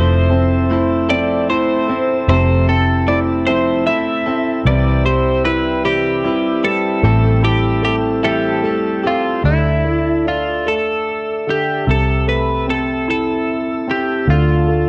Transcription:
Already playing: F1 F3 A3 C4 E4 A4 C5 E5 A5 E6
0.30 C4 E4 A4
0.70 A3 C4 E4 A4
1.09 F3 A3 C4 E4 A4 D5
1.48 A3 C4 E4 A4 C5
1.88 C4 E4 A4
2.28 F1 C3 F3 A3 C4 E4 A4 C5
2.68 C4 E4 A4
3.07 A3 C4 E4 A4 D5
3.47 F3 A3 C4 E4 A4 C5
3.87 A3 C4 E4 A4 E5
4.26 C4 E4 A4
4.65 C2 C3 E3 G3 C4 E4 B4 D5 G5 B5
5.05 G3 C4 E4 C5
5.45 G3 C4 E4 B4
5.84 C3 E3 G3 C4 E4 G4 B4
6.24 G3 C4 E4 B4
6.63 G3 C4 E4 A4 B4
7.03 A1 A2 E3 G3 A3 C4 E4 A4 G5 A5 E6
7.43 G3 C4 E4 G4 A4
7.83 G3 A3 C4 E4 G4 A4
8.23 A2 E3 G3 C4 E4 G4 A4 E5
8.63 G3 A3 C4 E4 A4
9.04 G3 C4 F4 G4 A4
9.44 D2 D3 E4 D5 E5 A5 E6
9.85 A3
10.26 D4 F4
10.66 A3 A4
11.47 D3 G4
11.87 C2 C3 C4 A4 E5 E6
12.27 A3 B4
12.68 C4 A4
13.08 E4 A4
13.88 C4 G4
14.28 D2 D3 F4 D5 F5
14.68 A3

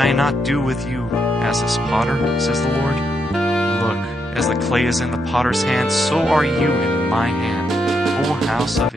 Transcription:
0.02 A#1 A#2 A#3 D4 F4 G4 B4
0.11 C5
1.10 A#1 A#2 A#3 D4 F4 G#4 D5
1.85 D2 A#4
2.19 D#2 D#3 A#3 D4 F4 G4
2.23 G4 A#4 D5
3.30 G2 A#3 D4 F4
4.04 D2
4.37 E2 E3 A#3 D4 E4
4.42 C5 A5
5.50 G2 C4 D4 A4
6.23 E2 A#4
6.56 F2 A#3 D#4 F4
6.60 D#4 G4 A#4 B4
6.68 C5
7.68 G2 A#3 C4 F4, snare
7.87 snare
8.06 snare
8.23 snare
8.41 A1, snare
8.59 snare
8.75 A#1 A#2 A#3 D4 F4, kick, closed hi-hat
8.79 C5 A5

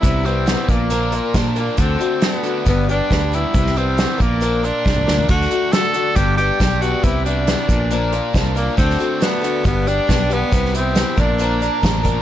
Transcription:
Already playing: E4
0.03 C2 C3 G3 B3 E4 G4, kick, closed hi-hat
0.23 G3 B3 C4 E4 G4, closed hi-hat
0.46 G3 B3 E4 G4, snare, closed hi-hat
0.68 A#1 A#2 F3 A#3 D4 A#4, kick, closed hi-hat
0.90 A#2 D3 F3 A#3 D4 A#4, closed hi-hat
1.12 F3 A#3 D4 F4 A#4, closed hi-hat
1.34 A#2 F3 A#3 D4 A#4, kick, snare, closed hi-hat
1.56 F3 A#3 D4 A#4, closed hi-hat
1.77 D2 D3 A3 D4 F#4 A4, kick, closed hi-hat
1.81 C4
1.99 A3 D4 F#4 A4, closed hi-hat
2.20 A3 D4 F#4 A4, snare, closed hi-hat
2.26 B3
2.43 D3 D4 F#4 A4, closed hi-hat
2.65 G1 G2 D3 G3 B3 D4 G4, kick, closed hi-hat
2.88 G3 B3 D4 G4, closed hi-hat
3.10 D2 G3 B3 D4 G4, kick, snare, closed hi-hat
3.32 G3 B3 D4 E4 G4, closed hi-hat
3.54 C2 C3 G3 B3 E4 G4, kick, closed hi-hat
3.66 snare
3.76 G3 B3 C4 E4 G4, closed hi-hat
3.97 G3 B3 E4 G4, snare, closed hi-hat
4.18 A#1 A#2 F3 A#3 D4 A#4, kick, closed hi-hat
4.40 A#2 D3 F3 A#3 D4 A#4, closed hi-hat
4.63 F3 A#3 D4 F4 A#4, closed hi-hat
4.85 C2 F3 A#3 D4 A#4, kick, snare
4.97 mid tom
5.06 D2 F3 A#3 D4 A#4, snare
5.18 floor tom
5.29 D2 D3 A3 D4 F#4 A4, kick, closed hi-hat
5.41 snare
5.50 A3 D4 F#4 A4, closed hi-hat
5.71 A3 D4 F#4 A4, snare, closed hi-hat
5.93 D3 D4 F#4 A4, closed hi-hat
6.15 G1 G2 D3 G3 B3 D4 G4, kick, closed hi-hat
6.37 G3 B3 D4 G4, closed hi-hat
6.59 B1 G3 B3 D4 G4, kick, snare, closed hi-hat
6.81 G3 B3 D4 F#4 G4, closed hi-hat
7.03 C2 C3 G3 B3 E4 G4, kick, closed hi-hat
7.25 G3 B3 D4 E4 G4, closed hi-hat
7.47 G3 B3 E4 G4, snare, closed hi-hat
7.68 A#1 A#2 F3 A#3 D4 A#4, kick, closed hi-hat
7.91 A#2 D3 F3 A#3 D4 A#4, closed hi-hat
8.12 F3 A#3 D4 F4 A#4, closed hi-hat
8.33 C2 F3 A#3 D4 A#4, kick, snare, closed hi-hat
8.55 F3 A#3 D4 A#4, closed hi-hat
8.77 D2 D3 A3 C4 D4 F#4 A4, kick, closed hi-hat
8.90 snare
8.98 A3 D4 F#4 A4, closed hi-hat
9.19 A3 D4 F#4 A4, snare, closed hi-hat
9.23 B3
9.41 D3 D4 F#4 A4, closed hi-hat
9.64 G1 G2 D3 G3 B3 D4 G4, kick, closed hi-hat
9.86 G3 B3 D4 G4, closed hi-hat
10.07 B1 G3 B3 D4 G4, kick, snare, closed hi-hat
10.30 G3 B3 D4 G4, closed hi-hat
10.51 C2 C3 G3 B3 E4 G4, kick, closed hi-hat
10.65 snare
10.74 B3 C4 E4 G4, closed hi-hat
10.95 G3 B3 E4 G4, snare, closed hi-hat
11.17 A#1 A#2 F3 A#3 D4 A#4, kick, closed hi-hat
11.38 A#2 D3 F3 A#3 D4 A#4, closed hi-hat
11.60 F3 A#3 D4 A#4, closed hi-hat
11.81 A1 F3 A#3 D4 A#4, kick, snare, closed hi-hat
12.03 F3 A#3 D4 A#4, kick, closed hi-hat

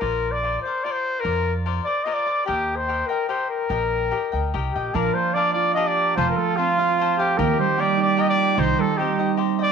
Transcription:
0.00 A#1 F4 A#4 C5 D5
0.31 D5
0.43 F4 A#4 C5 D5
0.62 C5 D5
0.67 A#4 C5
0.84 F4 A#4 C5 D5
0.92 C5
1.20 F4 A#4
1.24 F2 A#4 C5 D5
1.66 F4 A#4 C5 D5
1.85 A#4 C5 D5
2.04 F4 A#4 C5 D5 D#5
2.13 D5
2.26 A#4 C5 D5
2.46 D#2 G4 A#4 D#5 G5
2.76 C5
2.88 G4 A#4 D#5 G5
3.07 A#4 D#5 G5
3.11 A#4
3.29 G4 A#4 C5 D#5 G5
3.50 A#4
3.69 A#1 G4 A#4 D#5 G5
4.11 G4 A#4 D#5 G5
4.32 D2 A#4 D#5 G5
4.54 C2 G4 A#4 D#5 G5
4.73 A#1 G4 A#4 D#5 G5
4.94 A#1 F3 D4 F4 A#4 D5 F5
5.14 A#3 C5
5.34 D4 A#4 D5 F5
5.38 D5
5.53 F4 D5
5.74 D4 G4 A#4 D5 D#5 F5
5.87 D5
5.97 A#5
6.16 F1 F3 F4 A4 C5 F5
6.29 A#4
6.36 A3 A4
6.57 C4 F4 A4 C5 F5
6.78 F4 A4 C5 F5
6.98 F4 A4 C5 F5
7.18 G4 A4 C5 F5 A5
7.37 D#2 D#3 G4 A#4 D#5 G5
7.59 G3 C5
7.77 A#3 G4 A#4 D5 D#5 G5
7.97 D#4
8.02 D5
8.17 G4 A#4 D#5 G5
8.29 D5
8.39 G5
8.57 C2 D#3 D#4 G4 C5 D#5
8.79 G3 A4
8.98 C4 D#4 G4 C5 D#5
9.19 D#4 G4 C5 D#5
9.37 D#4 G4 C5 D#5
9.59 G4 C5 D5 D#5 G5

